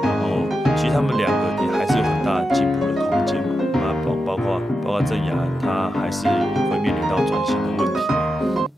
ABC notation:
X:1
M:2/4
L:1/16
Q:1/4=97
K:Ab
V:1 name="Upright piano"
[Aea]3 [Gg] [Aea]3 [cc'] | [Aea]2 [Bb] [Aa] [_G_g] [Aa]2 [Gg] | [Fdf]2 [Dd] [Ee] [Ff] [Dd]2 [Cc] | [B,GB]8- |
[B,GB]4 z4 | [Ff] [Gg] [Gg] [Aa]2 [Bb] [Aa] [cac']- | [cac']2 [dd'] [ee'] [ec'e']3 [cc'] |]
V:2 name="Upright piano" clef=bass
[A,,,A,,]2 [E,A,C]2 [E,,E,]2 [E,A,C]2 | [A,,,A,,]2 [_G,A,C]2 [E,,E,]2 [G,A,C]2 | [D,,D,]2 [F,A,]2 [A,,,A,,]2 [F,A,D]2 | [E,,E,]2 [E,G,B,]2 [B,,,B,,]2 [E,G,B,]2 |
[E,,E,]2 [F,,,F,,]2 [A,,,A,,]2 [G,,,G,,]2 | [A,,,A,,]2 [E,A,C]2 [E,,E,]2 [E,A,C]2 | [A,,,A,,]2 [_G,A,C]2 [E,,E,]2 [G,A,C]2 |]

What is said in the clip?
然后，其实他们两个也还是有很大的进步的空间嘛。那包包括包括郑雅，他还是会面临到转型的问题嘛。嗯。